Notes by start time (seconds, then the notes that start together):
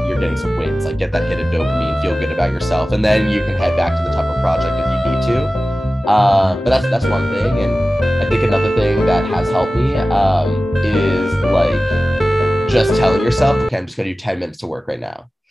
Already playing: D5
0.14 C2 A#3 D4 G4 A4 A#4
0.43 A#1 A4
0.63 G1 A#3 D4 G4 C5
0.92 G#1
1.12 A1 A2 C4 E4 A4 C5
1.43 E2
1.60 C2 C4 E4 A4 C5 E5
1.91 D2
2.09 C4 E4 A4 C5
2.39 C2 A#4
2.60 A#1 C4 E4 A4 C5
2.89 B1
3.09 C2 C3 C4 E4 G4 C5
3.38 G1
3.58 E1 C4 E4 G4 C5 D5
3.87 E2 E5
4.07 D2 C4 E4 G4 A4
4.36 C2
4.56 A#1 C4 E4 G4 C5
4.85 B1
5.05 C2 C3 C4 E4 G4 C5
5.34 G1
5.54 A#1 C4 E4 G4 C5
5.84 C2
6.03 C4 E4 G4 C5
6.18 C3
6.32 A2
6.43 G2
6.52 C4 E4 G4 C5, muted fingered electric bass stroke
6.67 C2
6.82 C3 C5
7.01 G1 G2 A#3 D4 G4 A#4 D5
7.40 G1
7.46 E5
7.50 A#1 A#3 D4 G4 A#4 D5
7.79 G1
7.99 F1 A3 C4 F4 A4 C5
8.28 G1 A4
8.48 A3 C4 F4 A4 C5
8.77 G#1 G4
8.97 A1 A2 A3 C4 E4 A4 C5
9.29 A4
9.36 A1
9.46 A3 C4 E4 A4 D5
9.60 muted fingered electric bass stroke
9.75 C2
9.94 A1 A3 C4 E4 A4 C5
10.23 G1
10.43 A3 C4 E4 A4 C5
10.72 F#1 C5
10.93 G1 G2 A#3 D4 G4 A#4 D5
11.32 G1
11.41 A#1 A#3 D4 G4 A#4 D5
11.71 G1 C5
11.90 F1 A3 C4 F4 A4 C5
12.20 G1 A4
12.39 A3 C4 F4 A4 C5
12.68 G#1 G4
12.88 A1 A2 A3 C4 E4 A4 C5
13.19 A4
13.28 A1
13.37 C2 A3 C4 E4 A4 C5